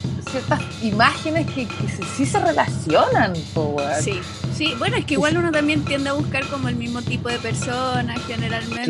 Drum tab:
HH |x-xxx-xxx-xxx-xx|x-xxx-xxx-xxx-xx|x-xxx-xxx-xxx-xx|x-xxx-xxx-xxx-xx|
SD |--r--r----r--r-r|--r--r----r-----|--r--r----r-----|--r--r----r-----|
BD |o---o---o---o---|o---o---o---o---|o---o---o---o---|o---o---o---o---|

HH |x-xxx-xxx-xxx-xx|
SD |--r--r----r--r-r|
BD |o---o---o---o---|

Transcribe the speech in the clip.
ciertas imágenes que, que sí, sí se relacionan. Sí, sí. Bueno, es que igual uno también tiende a buscar como el mismo tipo de persona generalmente.